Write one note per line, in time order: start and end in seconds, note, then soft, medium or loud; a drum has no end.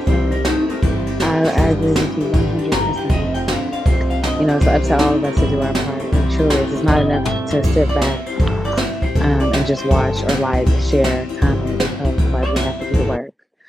0.06 0.51 C2 loud
0.06 0.31 C3 medium
0.06 0.42 C3 medium
0.06 0.32 E3 medium
0.06 0.32 G3 medium
0.06 0.43 G3 medium
0.06 0.32 C4 medium
0.06 0.31 E4 loud
0.06 0.31 C5 loud
0.06 0.30 C5 medium
0.06 kick loud
0.06 ride medium
0.31 0.43 G3 soft
0.31 0.44 C4 medium
0.31 0.45 E4 medium
0.31 0.44 A#4 medium
0.31 0.45 C5 medium
0.31 ride medium
0.44 0.67 C3 medium
0.44 0.69 G3 medium
0.44 0.67 A3 loud
0.44 0.69 C4 medium
0.44 0.69 D#4 medium
0.44 0.69 E4 medium
0.44 0.68 C5 medium
0.44 snare loud
0.44 ride loud
0.69 0.81 C3 medium
0.69 0.82 G3 soft
0.69 0.82 A3 medium
0.69 0.82 C4 medium
0.69 0.82 E4 medium
0.69 0.83 A#4 medium
0.69 0.82 C5 soft
0.69 muted upright bass stroke medium
0.69 ride medium
0.82 1.26 G1 medium
0.82 1.07 C3 medium
0.82 1.18 C3 medium
0.82 1.07 E3 medium
0.82 1.07 G3 medium
0.82 1.18 G3 loud
0.82 1.07 C4 medium
0.82 1.06 E4 medium
0.82 1.20 G4 loud
0.82 1.05 C5 medium
0.82 kick loud
0.82 ride medium
1.06 1.18 G3 soft
1.06 1.19 C4 soft
1.06 1.19 E4 medium
1.06 1.20 C5 medium
1.06 ride medium
1.19 1.43 C3 medium
1.19 1.44 G3 medium
1.19 1.43 A3 medium
1.19 1.44 C4 medium
1.19 1.43 E4 medium
1.19 1.42 C5 medium
1.19 snare loud
1.19 ride medium
1.43 1.57 C3 medium
1.43 1.56 G3 soft
1.43 1.57 A3 medium
1.43 1.58 C4 soft
1.43 1.58 E4 medium
1.43 1.58 C5 medium
1.43 muted upright bass stroke medium
1.43 snare medium
1.57 2.02 G1 loud
1.57 1.94 G2 medium
1.57 1.94 D3 loud
1.57 1.83 G3 medium
1.57 1.83 D4 medium
1.57 1.83 G4 medium
1.57 1.81 B4 loud
1.57 kick loud
1.57 ride medium
1.57 splash medium
1.82 1.95 D4 soft
1.82 1.96 G4 medium
1.82 1.96 B4 medium
1.82 ride medium
1.94 2.19 G2 medium
1.94 2.19 E3 loud
1.94 2.20 G3 medium
1.94 2.21 D4 medium
1.94 2.20 G4 medium
1.94 2.19 B4 medium
1.94 snare loud
1.94 ride medium
2.20 2.33 G2 medium
2.20 2.33 E3 medium
2.20 2.34 D4 soft
2.20 2.34 G4 medium
2.20 2.34 B4 medium
2.20 muted upright bass stroke medium
2.20 ride medium
2.34 2.55 A1 medium
2.34 2.69 G2 medium
2.34 2.70 D3 loud
2.34 2.59 G3 medium
2.34 2.59 D4 loud
2.34 2.59 G4 medium
2.34 2.57 B4 medium
2.34 kick loud
2.34 ride medium
2.58 2.71 D4 medium
2.58 2.72 G4 medium
2.58 2.72 B4 medium
2.58 ride medium
2.71 2.93 G1 medium
2.71 2.94 G2 medium
2.71 2.94 E3 medium
2.71 2.96 G3 medium
2.71 2.97 D4 medium
2.71 2.97 G4 medium
2.71 2.95 B4 medium
2.71 2.96 A#5 loud
2.71 snare loud
2.71 ride medium
2.96 3.09 G2 medium
2.96 3.09 E3 medium
2.96 3.09 D4 soft
2.96 3.10 G4 medium
2.96 3.10 B4 medium
2.96 3.09 G5 medium
2.96 muted upright bass stroke medium
2.96 ride medium
3.09 3.54 F1 loud
3.09 3.45 F2 medium
3.09 3.46 C3 loud
3.09 3.34 F3 medium
3.09 3.34 A3 medium
3.09 3.35 C4 medium
3.09 3.35 F4 medium
3.09 3.34 C5 loud
3.09 3.34 D#5 medium
3.09 kick loud
3.09 ride medium
3.34 3.47 C4 soft
3.34 3.48 F4 medium
3.34 3.48 C5 medium
3.34 3.48 G5 loud
3.34 ride medium
3.48 3.70 F2 loud
3.48 3.70 D3 loud
3.48 3.73 A3 medium
3.48 3.73 C4 medium
3.48 3.72 F4 medium
3.48 3.71 C5 medium
3.48 3.71 F5 medium
3.48 snare loud
3.48 ride medium
3.72 3.84 F2 medium
3.72 3.85 D3 medium
3.72 3.86 C4 soft
3.72 3.86 F4 soft
3.72 3.86 C5 medium
3.72 3.85 F5 medium
3.72 muted upright bass stroke medium
3.72 ride medium
3.85 4.30 C2 medium
3.85 4.21 F2 medium
3.85 4.21 C3 loud
3.85 4.11 F3 medium
3.85 4.11 A3 medium
3.85 4.11 C4 medium
3.85 4.10 F4 medium
3.85 4.10 C5 medium
3.85 4.09 C5 medium
3.85 kick loud
3.85 ride medium
4.10 4.23 C4 soft
4.10 4.24 F4 soft
4.10 4.23 C5 medium
4.10 4.22 F5 medium
4.10 ride medium
4.23 4.45 F2 medium
4.23 4.46 D3 medium
4.23 4.48 A3 medium
4.23 4.49 C4 medium
4.23 4.49 F4 medium
4.23 4.47 C5 medium
4.23 4.47 D#5 medium
4.23 snare loud
4.23 ride medium
4.48 4.60 F2 medium
4.48 4.60 D3 medium
4.48 4.61 C4 soft
4.48 4.62 F4 soft
4.48 4.61 G4 medium
4.48 4.61 C5 soft
4.48 muted upright bass stroke medium
4.48 ride medium
4.60 5.05 C2 loud
4.60 4.86 C3 medium
4.60 4.97 C3 medium
4.60 4.86 E3 medium
4.60 4.85 G3 medium
4.60 4.97 G3 medium
4.60 4.85 C4 medium
4.60 4.84 E4 medium
4.60 4.85 C5 medium
4.60 4.83 C5 medium
4.60 kick loud
4.60 ride medium
4.84 4.98 G3 soft
4.84 4.98 C4 medium
4.84 4.99 E4 medium
4.84 4.98 A#4 medium
4.84 4.99 C5 medium
4.84 ride medium
4.98 5.22 C3 medium
4.98 5.24 G3 medium
4.98 5.22 A3 medium
4.98 5.24 C4 medium
4.98 5.22 D#4 loud
4.98 5.22 E4 medium
4.98 5.22 C5 medium
4.98 snare loud
4.98 ride medium
5.23 5.35 C3 medium
5.23 5.36 G3 soft
5.23 5.36 A3 loud
5.23 5.36 C4 soft
5.23 5.36 E4 medium
5.23 5.37 A#4 loud
5.23 5.36 C5 medium
5.23 muted upright bass stroke medium
5.23 ride medium
5.36 5.81 G1 medium
5.36 5.61 C3 medium
5.36 5.72 C3 medium
5.36 5.62 E3 medium
5.36 5.62 G3 medium
5.36 5.72 G3 loud
5.36 5.61 C4 medium
5.36 5.73 E4 loud
5.36 5.60 E4 medium
5.36 5.59 C5 medium
5.36 kick loud
5.36 ride medium
5.61 5.74 G3 soft
5.61 5.74 C4 soft
5.61 5.75 E4 soft
5.61 5.74 C5 medium
5.61 ride medium
5.75 5.97 C3 medium
5.75 6.00 G3 medium
5.75 5.97 A3 loud
5.75 5.99 C4 medium
5.75 5.98 E4 medium
5.75 5.98 C5 medium
5.75 snare loud
5.75 ride medium
5.99 6.12 C3 medium
5.99 6.12 G3 medium
5.99 6.12 A3 medium
5.99 6.12 C4 medium
5.99 6.13 E4 medium
5.99 6.13 C5 medium
5.99 muted upright bass stroke medium
5.99 ride medium
6.12 6.56 C2 loud
6.12 6.37 C3 medium
6.12 6.48 C3 medium
6.12 6.37 E3 loud
6.12 6.38 G3 medium
6.12 6.48 G3 medium
6.12 6.37 C4 loud
6.12 6.37 E4 loud
6.12 6.35 C5 loud
6.12 kick loud
6.12 ride medium
6.37 6.48 G3 medium
6.37 6.50 C4 medium
6.37 6.50 E4 medium
6.37 6.50 C5 medium
6.37 ride medium
6.50 6.73 C3 loud
6.50 6.75 G3 medium
6.50 6.73 A3 loud
6.50 6.75 C4 medium
6.50 6.74 E4 medium
6.50 6.73 C5 medium
6.50 snare loud
6.50 ride loud
6.74 6.87 C3 medium
6.74 6.87 G3 medium
6.74 6.87 A3 loud
6.74 6.87 C4 medium
6.74 6.88 E4 medium
6.74 6.88 C5 medium
6.74 muted upright bass stroke medium
6.74 ride medium
6.88 7.32 G1 medium
6.88 7.13 C3 medium
6.88 7.24 C3 medium
6.88 7.13 E3 medium
6.88 7.13 G3 medium
6.88 7.24 G3 medium
6.88 7.13 C4 medium
6.88 7.12 E4 medium
6.88 7.11 C5 medium
6.88 7.12 D#5 medium
6.88 kick loud
6.88 snare medium
7.12 7.24 G3 soft
7.12 7.24 C4 medium
7.12 7.26 E4 soft
7.12 7.26 C5 medium
7.12 7.25 G5 loud
7.25 7.48 C3 medium
7.25 7.50 G3 medium
7.25 7.48 A3 loud
7.25 7.51 C4 medium
7.25 7.50 E4 medium
7.25 7.49 C5 medium
7.25 7.63 E5 loud
7.25 mid tom medium
7.50 7.63 C3 medium
7.50 7.64 G3 soft
7.50 7.63 A3 medium
7.50 7.64 C4 soft
7.50 7.64 E4 soft
7.50 7.64 C5 medium
7.50 muted upright bass stroke medium
7.50 floor tom medium
7.64 8.08 C2 loud
7.64 7.89 C3 medium
7.64 7.89 E3 medium
7.64 7.89 G3 medium
7.64 7.88 C4 medium
7.64 7.88 E4 medium
7.64 7.87 C5 medium
7.64 kick loud
7.64 crash loud
7.88 8.00 G3 soft
7.88 8.01 C4 soft
7.88 8.02 E4 medium
7.88 8.02 C5 soft
7.88 8.02 D5 loud
7.88 ride medium
8.01 8.26 G3 medium
8.01 8.27 C4 medium
8.01 8.27 E4 medium
8.01 8.26 C5 medium
8.01 8.26 E5 medium
8.01 snare loud
8.01 ride medium
8.26 8.40 G3 soft
8.26 8.40 C4 medium
8.26 8.40 E4 soft
8.26 8.40 C5 medium
8.26 muted upright bass stroke medium
8.26 ride medium
8.40 8.83 G1 medium
8.40 8.65 C3 medium
8.40 8.65 E3 medium
8.40 8.65 G3 medium
8.40 8.64 C4 medium
8.40 8.64 E4 medium
8.40 8.64 A4 medium
8.40 8.63 C5 medium
8.40 kick loud
8.40 ride medium
8.64 8.76 G3 soft
8.64 8.78 C4 soft
8.64 8.78 E4 medium
8.64 8.78 C5 medium
8.64 8.77 D5 medium
8.64 ride medium
8.77 9.02 G3 medium
8.77 9.02 C4 medium
8.77 9.01 E4 medium
8.77 9.00 C5 medium
8.77 9.01 E5 loud
8.77 snare loud
8.77 ride medium
9.02 9.14 G3 soft
9.02 9.14 C4 soft
9.02 9.15 E4 medium
9.02 9.15 C5 medium
9.02 kick medium
9.02 ride medium
9.15 9.59 C2 loud
9.15 9.40 C3 medium
9.15 9.40 E3 medium
9.15 9.40 G3 medium
9.15 9.40 C4 medium
9.15 9.39 E4 loud
9.15 9.39 A4 medium
9.15 9.39 C5 medium
9.15 kick loud
9.15 ride medium
9.40 9.52 G3 soft
9.40 9.52 C4 medium
9.40 9.54 E4 medium
9.40 9.53 C5 soft
9.40 9.53 D5 medium
9.40 ride medium
9.53 9.78 G3 medium
9.53 9.78 C4 medium
9.53 9.78 E4 medium
9.53 9.77 C5 medium
9.53 9.77 E5 medium
9.53 snare loud
9.53 ride loud
9.77 9.90 G3 medium
9.77 9.90 C4 soft
9.77 9.91 E4 medium
9.77 9.91 C5 medium
9.77 muted upright bass stroke medium
9.77 ride medium
9.90 10.35 G1 medium
9.90 10.15 C3 medium
9.90 10.16 E3 medium
9.90 10.16 G3 medium
9.90 10.16 C4 medium
9.90 10.15 E4 medium
9.90 10.16 A4 medium
9.90 10.14 C5 loud
9.90 kick loud
9.90 ride medium
10.15 10.27 G3 soft
10.15 10.28 C4 soft
10.15 10.29 E4 medium
10.15 10.90 G4 loud
10.15 10.29 C5 medium
10.15 ride medium
10.28 10.53 G3 medium
10.28 10.53 C4 medium
10.28 10.52 E4 medium
10.28 10.51 C5 medium
10.28 snare loud
10.28 ride medium
10.52 10.65 G3 soft
10.52 10.65 C4 soft
10.52 10.65 E4 soft
10.52 10.66 C5 medium
10.52 kick medium
10.52 ride medium
10.65 11.10 C2 medium
10.65 10.91 C3 loud
10.65 10.91 E3 medium
10.65 10.91 G3 loud
10.65 10.91 C4 loud
10.65 10.90 E4 loud
10.65 10.89 C5 loud
10.65 kick loud
10.65 ride medium
10.90 11.03 G3 soft
10.90 11.04 C4 medium
10.90 11.05 E4 medium
10.90 11.04 C5 medium
10.90 ride medium
11.04 11.29 G3 medium
11.04 11.29 C4 medium
11.04 11.28 E4 medium
11.04 11.27 C5 medium
11.04 snare loud
11.04 ride medium
11.29 11.41 G3 soft
11.29 11.41 C4 medium
11.29 11.42 E4 medium
11.29 11.42 C5 medium
11.29 muted upright bass stroke medium
11.29 ride medium
11.41 11.86 G1 medium
11.41 11.67 C3 medium
11.41 11.67 E3 medium
11.41 11.67 G3 loud
11.41 11.67 C4 medium
11.41 11.66 E4 loud
11.41 11.64 C5 loud
11.41 kick loud
11.41 ride medium
11.66 11.79 G3 medium
11.66 11.80 C4 medium
11.66 11.80 E4 medium
11.66 11.80 C5 medium
11.66 ride medium
11.80 12.05 G3 medium
11.80 12.05 C4 medium
11.80 12.04 E4 medium
11.80 12.03 C5 medium
11.80 snare loud
11.80 ride medium
12.04 12.17 G3 soft
12.04 12.18 C4 medium
12.04 12.18 E4 medium
12.04 12.18 C5 medium
12.04 muted upright bass stroke medium
12.04 kick medium
12.04 ride medium
12.18 12.62 C2 loud
12.18 12.43 C3 medium
12.18 12.43 E3 medium
12.18 12.43 G3 medium
12.18 12.43 C4 loud
12.18 12.42 E4 loud
12.18 12.41 C5 loud
12.18 kick loud
12.18 ride medium
12.42 12.55 G3 soft
12.42 12.55 C4 soft
12.42 12.56 E4 medium
12.42 12.56 C5 medium
12.42 12.55 D5 loud
12.42 ride medium
12.55 12.81 G3 medium
12.55 12.80 C4 medium
12.55 12.80 E4 medium
12.55 12.78 C5 medium
12.55 12.79 E5 loud
12.55 snare loud
12.55 ride medium
12.79 12.94 G3 soft
12.79 12.94 C4 medium
12.79 12.94 E4 medium
12.79 12.94 C5 medium
12.79 12.93 C5 medium
12.79 muted upright bass stroke medium
12.79 ride medium
12.93 13.19 G1 medium
12.93 13.18 C3 medium
12.93 13.19 E3 medium
12.93 13.19 G3 medium
12.93 13.19 C4 medium
12.93 13.18 E4 medium
12.93 13.18 A4 medium
12.93 13.17 C5 medium
12.93 kick loud
12.93 ride medium